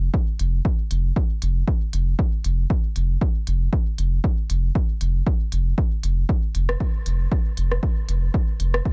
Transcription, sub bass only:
0.40 0.60 F1 loud
0.91 1.12 F1 loud
1.42 1.63 F1 loud
1.93 2.14 F1 loud
2.45 2.66 F1 medium
2.96 3.17 F1 loud
3.47 3.68 F1 loud
3.98 4.19 F1 loud
4.50 4.71 F1 loud
5.01 5.22 F1 medium
5.52 5.73 F1 medium
6.04 6.25 F1 medium
6.55 6.76 F1 loud
7.06 7.27 F1 medium
7.57 7.78 F1 medium
8.08 8.30 F1 loud
8.60 8.81 F1 medium

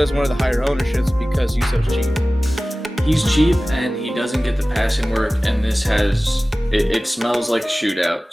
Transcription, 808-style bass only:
0.00 0.34 F1 loud
0.40 0.87 F1 medium
0.94 1.06 G#1 loud
1.07 1.44 G#1 medium
1.49 1.60 F1 loud
1.62 1.91 F1 loud
1.89 2.13 C2 loud
2.16 2.53 C2 loud
3.25 3.73 A#1 loud
4.35 4.71 G1 loud
4.76 5.24 G1 loud
5.30 5.42 B1 medium
5.44 5.80 B1 loud
5.85 5.96 G1 medium
5.98 6.27 G1 medium
6.25 6.49 D#1 loud
6.53 6.89 D#1 loud

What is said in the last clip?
has one of the higher ownerships because he's so cheap. He's cheap and he doesn't get the passing work, and this has it, it smells like a shootout.